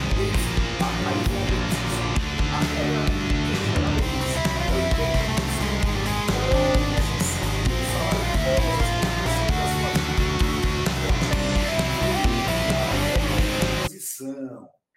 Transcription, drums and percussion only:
0.11 kick medium
0.34 kick loud
0.34 open hi-hat soft
0.57 kick medium
0.80 snare loud
0.80 open hi-hat medium
1.26 kick loud
1.26 open hi-hat medium
1.49 kick medium
1.71 snare loud
1.71 open hi-hat soft
2.16 kick loud
2.16 open hi-hat soft
2.39 kick medium
2.61 snare loud
2.61 open hi-hat soft
3.07 kick loud
3.07 open hi-hat soft
3.30 kick medium
3.54 snare medium
3.64 high tom medium
3.76 mid tom loud
3.87 floor tom medium
3.98 kick loud
3.98 open hi-hat medium
4.21 open hi-hat medium
4.44 snare loud
4.44 open hi-hat medium
4.68 kick medium
4.68 open hi-hat medium
4.91 kick loud
4.91 open hi-hat medium
5.14 kick medium
5.14 open hi-hat medium
5.37 snare loud
5.37 open hi-hat medium
5.61 open hi-hat medium
5.82 kick loud
5.82 open hi-hat medium
6.06 open hi-hat medium
6.28 snare loud
6.28 open hi-hat medium
6.52 kick medium
6.52 open hi-hat soft
6.74 kick loud
6.74 open hi-hat medium
6.97 kick medium
6.97 open hi-hat medium
7.20 snare loud
7.20 open hi-hat medium
7.43 open hi-hat medium
7.65 kick loud
7.65 open hi-hat medium
7.89 open hi-hat medium
8.11 snare loud
8.11 open hi-hat medium
8.34 kick medium
8.34 open hi-hat medium
8.57 kick loud
8.57 open hi-hat medium
8.79 kick medium
8.79 open hi-hat medium
9.02 snare loud
9.02 open hi-hat medium
9.26 open hi-hat medium
9.48 kick loud
9.48 open hi-hat medium
9.71 open hi-hat medium
9.95 snare loud
9.95 open hi-hat medium
10.17 kick medium
10.17 open hi-hat soft
10.39 kick loud
10.39 open hi-hat medium
10.63 kick medium
10.63 open hi-hat medium
10.86 snare loud
10.86 open hi-hat medium
11.09 kick medium
11.22 snare medium
11.33 kick loud
11.33 crash loud
11.56 kick medium
11.56 open hi-hat medium
11.79 snare loud
11.79 open hi-hat medium
12.02 open hi-hat medium
12.24 kick loud
12.24 open hi-hat medium
12.48 open hi-hat medium
12.70 snare loud
12.93 open hi-hat medium
13.05 snare soft
13.16 kick loud
13.16 open hi-hat medium
13.38 kick medium
13.38 open hi-hat medium
13.61 snare loud
13.61 open hi-hat medium
13.84 open hi-hat medium

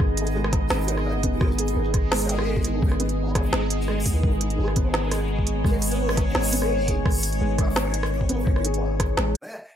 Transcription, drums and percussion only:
0.17 closed hi-hat medium
0.27 closed hi-hat soft
0.44 cross-stick medium
0.53 kick loud
0.53 snare soft
0.53 closed hi-hat medium
0.70 snare loud
0.88 closed hi-hat medium
0.97 cross-stick medium
1.23 kick medium
1.23 closed hi-hat medium
1.41 kick loud
1.41 cross-stick medium
1.58 closed hi-hat medium
1.68 closed hi-hat soft
1.94 kick loud
1.94 cross-stick medium
1.94 closed hi-hat medium
2.12 snare loud
2.29 closed hi-hat medium
2.39 cross-stick medium
2.56 kick medium
2.64 closed hi-hat medium
2.82 kick loud
2.92 cross-stick medium
3.00 closed hi-hat medium
3.09 closed hi-hat soft
3.35 kick loud
3.35 cross-stick medium
3.35 snare soft
3.35 closed hi-hat medium
3.53 snare loud
3.70 closed hi-hat medium
3.88 cross-stick soft
4.06 kick medium
4.06 closed hi-hat medium
4.23 kick loud
4.41 closed hi-hat medium
4.50 closed hi-hat soft
4.68 cross-stick medium
4.76 kick loud
4.76 closed hi-hat medium
4.94 snare loud
5.11 cross-stick medium
5.11 closed hi-hat medium
5.39 kick medium
5.47 closed hi-hat medium
5.64 kick loud
5.64 cross-stick medium
5.82 closed hi-hat medium
5.91 closed hi-hat soft
6.09 cross-stick medium
6.17 kick loud
6.17 snare soft
6.17 closed hi-hat medium
6.35 snare loud
6.53 closed hi-hat medium
6.62 cross-stick medium
6.88 kick medium
6.88 closed hi-hat medium
7.06 kick loud
7.06 cross-stick medium
7.23 closed hi-hat medium
7.33 closed hi-hat soft
7.58 kick loud
7.58 cross-stick medium
7.58 closed hi-hat medium
7.76 snare loud
7.94 closed hi-hat medium
8.03 cross-stick medium
8.21 kick medium
8.29 closed hi-hat medium
8.47 kick loud
8.56 cross-stick medium
8.65 closed hi-hat medium
8.74 closed hi-hat soft
9.00 kick loud
9.00 cross-stick medium
9.00 snare soft
9.00 closed hi-hat medium
9.17 snare loud

